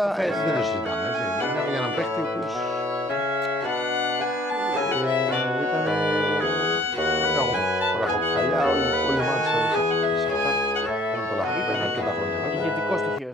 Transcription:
0.25 oboe C#4, lute E4 A4 C#5
0.29 bassoon A2, lute A2, violin E5
0.57 oboe E4
0.85 bassoon A3, lute A3, oboe C#4, violin F#5
1.15 violin G#5
1.37 bassoon B2, oboe D4, lute E4 G#4 B4, violin F#5
1.42 lute B2
1.56 violin E5
1.68 violin D5
1.93 lute E4 A4 C#5, oboe E4
1.97 bassoon A2, lute A2, violin C#5
2.24 violin B4
2.54 bassoon B2, lute B2, violin C#5
3.09 bassoon C#3, lute C#3, oboe C#4, violin E5
3.61 lute D4 F#4 B4
3.65 bassoon B2, lute B2, oboe D4, violin F#5
4.21 lute B3, bassoon B3, violin G#5
4.49 violin A5
4.72 lute C#4 F#4 A#4
4.76 lute C#3, bassoon C#3, oboe E4, violin G#5
4.92 violin F#5
5.05 violin E5
5.26 lute D4 F#4 B4
5.31 lute B2, bassoon B2, oboe F#4, violin D5
5.59 violin C#5
5.86 lute G#2, bassoon G#2, oboe B4, violin D5
6.41 lute E2, bassoon E2, oboe G#4, violin F#5
6.92 lute B3 F#4 B4
6.96 lute D#2, bassoon D#2, oboe F#4, violin F#5
7.25 oboe B4
7.52 lute F#2, bassoon F#2, violin G#5
7.81 violin A5
8.03 lute B3 G#4 B4, oboe G#4
8.07 lute E2, bassoon E2, violin G#5
8.23 violin F#5
8.36 violin E5
8.58 lute B3 A4 B4
8.63 lute D#2, bassoon D#2, oboe A4, violin F#5
8.93 oboe B4
9.19 lute D#3, bassoon D#3, oboe F#4, violin G#5
9.46 violin A5
9.70 lute E4 G#4 B4
9.74 lute E2, bassoon E2, oboe G#4, violin G#5
9.90 violin F#5
10.03 violin E5
10.26 lute E4 G#4 C#5
10.30 bassoon C#2, oboe G#4, violin G#5
10.76 violin F#5
10.82 lute E4 A4 C#5
10.87 lute A2, bassoon A2, oboe A4, violin E5
11.17 violin C#5
11.40 lute B2 B3 A4 B4
11.44 bassoon B2, oboe F#4, violin D#5
11.74 violin F#5
11.96 lute B3 G#4 B4
12.00 lute E2, bassoon E2, oboe G#4, violin E5
12.58 lute G#2, bassoon G#2, oboe B4

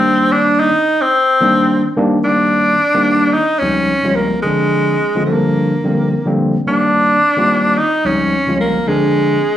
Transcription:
Already playing: tine electric piano D#3 G3 A#3 C4 D4, tenor saxophone C4
0.32 tenor saxophone D4
0.60 tenor saxophone D#4
1.02 tenor saxophone C4
1.41 tine electric piano D#3 G3 A#3 C4 D4
1.97 tine electric piano D#3 G3 A#3 C4 D4
2.24 tine electric piano D#3 G3 A#3 C4 D4, tenor saxophone D4
2.94 tine electric piano D#3 G3 A#3 C4 D4
3.34 tenor saxophone D#4
3.59 tine electric piano C#2 F3 G3 G#3 C4 D#4, tenor saxophone C#4
4.04 tine electric piano C#2 F3 G3 G#3 C4 F4
4.15 tenor saxophone A#3
4.43 tine electric piano D3 F3 G#3 C4 D4, tenor saxophone G#3
5.15 tine electric piano D3 F3 G#3 C4 F4
5.26 tine electric piano D3 F3 G3 A#3 D4, tenor saxophone A#3
5.84 tine electric piano D3 F3 G3 A#3 C4
6.25 tine electric piano D3 F3 G3 A#3 C4
6.66 tine electric piano D#3 G3 A#3 C4 D4, tenor saxophone D4
7.37 tine electric piano D#3 G3 A#3 C4 F4
7.78 tenor saxophone D#4
8.05 tine electric piano C#2 F3 G3 G#3 C4 D#4, tenor saxophone C#4
8.47 tine electric piano C#2 F3 G3 G#3 C4 F4
8.61 tenor saxophone A#3
8.87 tine electric piano D3 F3 G#3 C4 D4, tenor saxophone G#3

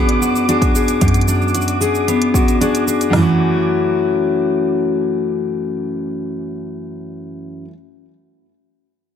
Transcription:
Already playing: steel-string acoustic guitar F#2 B3 D4 F#4 G#4, synth texture D6
0.09 closed hi-hat
0.21 steel-string acoustic guitar F#4, cabasa
0.36 cabasa
0.48 steel-string acoustic guitar D4 F#4 G#4, closed hi-hat, cabasa
0.62 kick, closed hi-hat, cabasa
0.75 steel-string acoustic guitar G#4, cabasa
0.88 closed hi-hat, cabasa
1.01 steel-string acoustic guitar F#2, kick, closed hi-hat, cabasa
1.08 closed hi-hat
1.14 closed hi-hat, cabasa
1.21 closed hi-hat
1.28 steel-string acoustic guitar D4, cabasa
1.42 cabasa
1.48 cabasa
1.55 steel-string acoustic guitar F#4, closed hi-hat, cabasa
1.61 cabasa
1.68 closed hi-hat, cabasa
1.81 steel-string acoustic guitar G#4, cabasa
1.95 cabasa
2.08 steel-string acoustic guitar B3, closed hi-hat, cabasa
2.22 closed hi-hat
2.34 steel-string acoustic guitar F#4, kick, cabasa
2.48 closed hi-hat, cabasa
2.61 steel-string acoustic guitar D4 F#4 G#4, closed hi-hat, cabasa
2.75 closed hi-hat, cabasa
2.87 steel-string acoustic guitar G#4, cabasa
3.01 closed hi-hat, cabasa
3.10 steel-string acoustic guitar F#2 F#3, snare, floor tom, open hi-hat
3.16 steel-string acoustic guitar E3 A3
3.20 steel-string acoustic guitar C#4 F#4

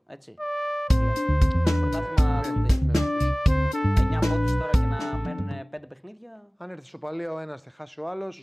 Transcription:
0.40 trumpet D5
0.89 fretless electric bass A1, tine electric piano C4, trumpet C5, kick, closed hi-hat
1.16 tine electric piano D4, closed hi-hat
1.28 fretless electric bass D2
1.41 tine electric piano C4, kick, closed hi-hat
1.54 fretless electric bass E2
1.65 tine electric piano D4, trumpet B4, snare, closed hi-hat
1.92 fretless electric bass A1, closed hi-hat
2.17 fretless electric bass A1, tine electric piano C4, trumpet A4, kick, closed hi-hat
2.44 tine electric piano D4, closed hi-hat
2.56 fretless electric bass A1
2.69 tine electric piano C4, kick, snare, closed hi-hat
2.82 fretless electric bass D2
2.95 tine electric piano D4, trumpet D5, snare, closed hi-hat
3.20 fretless electric bass C2, closed hi-hat
3.46 fretless electric bass D2, tine electric piano C4, trumpet C5, kick, closed hi-hat
3.71 tine electric piano D4, trumpet A4, closed hi-hat
3.84 fretless electric bass G2
3.96 tine electric piano C4, kick, closed hi-hat
4.10 fretless electric bass A1
4.22 tine electric piano D4, trumpet B4, snare, closed hi-hat
4.48 fretless electric bass B1, closed hi-hat
4.73 fretless electric bass A1, tine electric piano C4, trumpet A4, kick, closed hi-hat
4.99 tine electric piano D4, snare
5.13 fretless electric bass A1
5.25 tine electric piano C4, high tom
5.38 fretless electric bass G2, high tom
5.51 tine electric piano D4, mid tom
5.76 fretless electric bass E2, floor tom
5.89 floor tom

